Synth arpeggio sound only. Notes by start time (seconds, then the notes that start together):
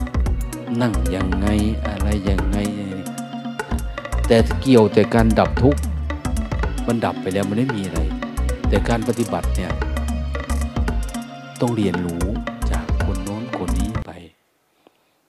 0.53 D#4
0.67 B3
0.79 A#3
1.06 B4
1.21 B3
1.32 A#3
1.47 A#3
1.59 A#3
1.85 A#3
2.38 D#4
2.53 A#3
2.65 A#3
2.92 A#4
3.06 A#3
3.18 A#3
3.33 A#3
3.45 A#3
3.71 A#3
4.24 D4
4.39 A#3
4.51 A#3
4.77 A#4
4.92 A#3
5.04 A#3
5.19 A#3
5.30 A#3
5.57 B3
6.10 D4
6.25 B3
6.37 A3
6.63 B4
6.78 B3
6.90 B3
7.05 B3
7.16 B3
7.43 B3
7.96 D#4
8.11 B3
8.22 A#3
8.49 B4
8.64 B3
8.76 B3
8.90 B3
9.02 B3
9.29 B3
9.82 D#4
9.97 A#3
10.08 A#3
10.35 A#4
10.50 A#3
10.61 A#3
10.76 A#3
10.88 A#3
11.14 A#3
11.68 D#4
11.82 A#3
11.94 A#3
12.21 A#4
12.36 A#3
12.47 A#3
12.62 A#3
12.74 A#3
13.00 A#3
13.53 D4
13.68 A#3
13.80 A#3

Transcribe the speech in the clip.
นั่งยังไงอะไรยังไงนี่นะแต่เกี่ยวแต่การดับทุกข์มันดับไปแล้วมันไม่มีอะไรแต่การปฏิบัติเนี่ยต้องเรียนรู้จากคนโน้นคนนี้ไป